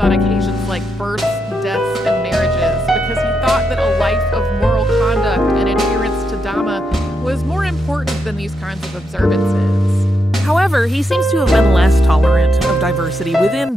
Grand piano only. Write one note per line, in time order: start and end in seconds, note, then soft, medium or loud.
0.02 4.62 G3 medium
0.02 4.62 B3 soft
0.02 4.62 C#4 medium
0.02 4.63 F#4 medium
1.22 1.57 E5 medium
1.51 1.90 G4 soft
1.74 2.02 B4 medium
2.06 2.29 E5 medium
2.34 2.70 D#5 medium
2.62 3.02 E5 medium
2.88 3.17 F#5 medium
3.17 3.41 D#5 medium
3.47 3.84 E5 medium
3.78 4.18 C#5 medium
4.00 4.31 D#5 medium
4.32 4.57 B4 medium
4.62 4.99 C5 medium
4.89 5.31 A#4 medium
5.16 5.46 G#4 medium
5.35 9.18 A#3 soft
5.35 9.19 C4 soft
5.35 9.20 D#4 soft
5.35 6.53 F4 medium
5.48 5.72 G4 medium
5.76 6.87 G#4 medium
6.52 9.20 D4 soft
6.52 9.20 F4 soft
9.20 11.47 A#3 soft
9.20 11.48 D4 soft
9.20 11.48 F4 soft
9.20 11.48 A4 medium
11.11 11.47 C5 medium
11.48 13.69 A#3 medium
11.48 13.69 C#4 soft
11.48 13.69 E4 medium
11.48 13.69 G4 medium
11.48 12.22 E5 medium
12.23 12.60 C5 medium
12.64 13.34 C5 medium
13.34 13.69 E5 medium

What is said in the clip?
on occasions like births, deaths, and marriages, because he thought that a life of moral conduct and adherence to Dhamma was more important than these kinds of observances. However, he seems to have been less tolerant of diversity within